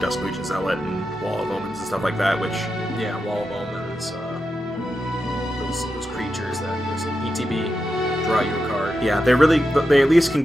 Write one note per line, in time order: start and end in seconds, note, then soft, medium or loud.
0.00 0.37 D2 medium
0.00 1.93 D2 medium
0.00 0.41 A2 medium
0.00 2.01 D3 medium
0.00 1.50 F#3 soft
0.00 0.55 B3 loud
0.00 0.14 D4 medium
0.00 0.56 D4 medium
0.00 1.27 D4 medium
0.00 1.93 F#4 medium
0.00 0.35 A4 soft
0.00 0.55 B4 loud
0.00 0.61 B4 medium
0.00 0.56 B5 loud
0.00 0.61 B5 medium
0.13 0.87 F#3 soft
0.13 0.37 A3 medium
0.13 0.58 F#4 medium
0.36 0.60 F#3 medium
0.36 0.81 A4 soft
0.58 1.74 A1 medium
0.58 0.82 D3 medium
0.58 1.96 A3 medium
0.58 1.33 D4 soft
0.58 1.94 F#4 medium
0.58 1.04 F#4 medium
0.58 1.97 A4 medium
0.58 1.95 A4 medium
0.58 1.96 A5 medium
0.58 1.97 A5 medium
0.81 1.05 F#3 medium
0.81 2.88 A4 medium
1.05 1.28 A3 medium
1.05 2.01 F#4 medium
1.05 1.79 A4 medium
1.28 1.51 D4 medium
1.28 1.73 D4 medium
1.51 2.01 F#3 medium
1.51 1.74 A3 medium
1.51 1.97 D4 medium
1.73 1.97 F#3 medium
1.73 2.01 D4 medium
1.95 3.12 A1 medium
1.95 4.74 A1 medium
1.95 3.31 A2 medium
1.95 4.81 A2 medium
1.95 2.18 E3 medium
1.95 3.32 F#3 loud
1.95 4.73 E4 medium
1.95 3.35 F#4 loud
1.95 3.37 F#4 loud
1.95 3.33 A4 medium
1.95 3.32 F#5 medium
1.95 3.33 F#5 loud
2.20 4.29 E3 medium
2.20 2.43 A3 medium
2.43 3.17 E2 medium
2.43 4.05 B3 medium
2.43 2.66 B3 medium
2.66 2.89 A3 medium
2.66 3.11 E4 medium
2.89 3.12 E3 medium
2.89 3.64 B3 soft
2.89 3.34 A4 medium
3.12 3.36 A3 medium
3.12 3.57 E4 medium
3.34 4.53 E1 medium
3.34 4.77 E3 medium
3.34 3.60 B3 medium
3.34 4.74 E4 medium
3.34 4.80 E4 medium
3.34 4.11 E4 medium
3.34 3.81 A4 medium
3.34 3.82 B4 medium
3.34 4.76 E5 medium
3.34 4.78 E5 medium
3.58 3.83 A3 medium
3.58 4.81 E4 medium
3.82 4.06 E3 medium
3.82 4.30 G4 medium
3.82 5.67 A4 medium
3.82 4.59 A4 medium
4.06 4.30 A3 medium
4.06 4.52 B3 medium
4.30 4.81 E3 medium
4.30 4.54 B3 medium
4.30 4.77 E4 medium
4.30 4.77 F#4 medium
4.54 4.78 A3 medium
4.54 5.21 B3 medium
4.75 5.91 B1 medium
4.75 7.47 B1 medium
4.75 7.55 B2 medium
4.75 4.99 D3 medium
4.75 5.97 B3 loud
4.75 7.47 D4 medium
4.75 5.22 E4 medium
4.75 6.11 B4 loud
4.75 5.87 B4 medium
4.75 6.11 B5 loud
4.75 5.86 B5 loud
5.00 5.23 F#3 medium
5.00 7.55 A3 medium
5.23 5.96 F#2 medium
5.23 5.46 A3 medium
5.23 6.81 B3 medium
5.23 5.69 D4 medium
5.44 5.68 F#3 medium
5.44 5.89 D4 medium
5.67 5.91 D3 medium
5.67 6.42 B3 medium
5.67 6.14 G4 medium
5.67 6.12 A4 medium
5.90 6.14 F#3 medium
5.90 6.35 D4 medium
6.13 7.28 F#1 medium
6.13 7.48 A3 loud
6.13 6.37 A3 medium
6.13 6.88 D4 medium
6.13 6.60 F#4 medium
6.13 7.46 A4 loud
6.13 6.59 A4 medium
6.13 7.51 A4 loud
6.13 7.46 A5 medium
6.13 7.51 A5 loud
6.36 6.61 F#3 medium
6.36 7.54 D4 medium
6.60 6.84 D3 medium
6.60 7.06 E4 medium
6.60 7.33 A4 medium
6.82 7.06 F#3 medium
6.82 7.27 B3 medium
7.05 7.55 F#3 medium
7.05 7.28 A3 medium
7.05 7.51 D4 medium
7.05 7.50 F#4 medium
7.27 7.50 F#3 medium
7.27 7.72 B3 medium
7.49 10.22 E2 medium
7.49 8.62 E2 medium
7.49 10.30 E3 medium
7.49 7.72 E3 medium
7.49 10.26 E4 medium
7.49 8.87 F#4 loud
7.49 8.85 F#4 loud
7.49 8.82 A4 loud
7.49 8.84 F#5 loud
7.49 8.87 F#5 loud
7.72 7.95 G3 medium
7.72 9.79 B3 medium
7.94 8.67 B2 medium
7.94 8.17 E3 medium
7.94 9.55 E4 medium
8.16 8.40 G3 medium
8.16 10.31 G3 medium
8.40 8.63 E3 medium
8.40 9.12 B3 medium
8.40 8.85 B4 medium
8.62 8.85 G3 medium
8.62 9.07 G4 medium
8.84 10.03 B1 loud
8.84 9.08 E3 medium
8.84 10.27 E3 medium
8.84 9.60 E4 medium
8.84 10.24 E4 medium
8.84 10.26 E4 medium
8.84 9.31 G4 medium
8.84 9.30 B4 medium
8.84 10.26 E5 loud
8.84 10.28 E5 medium
9.08 9.31 G3 medium
9.08 10.31 G4 medium
9.31 9.55 E3 medium
9.31 10.07 G4 medium
9.31 9.79 A4 loud
9.31 10.31 B4 medium
9.55 9.79 G3 medium
9.55 10.03 E4 medium
9.79 10.03 E3 medium
9.79 10.31 B3 medium
9.79 10.27 E4 medium
9.79 10.27 G4 medium
10.04 10.27 G3 medium
10.04 10.31 E4 medium
10.25 10.36 D2 medium
10.25 10.36 D3 medium
10.25 10.36 A3 loud
10.25 10.36 E4 loud
10.25 10.36 F#4 loud
10.25 10.36 F#4 medium
10.25 10.36 E5 loud
10.25 10.36 E6 loud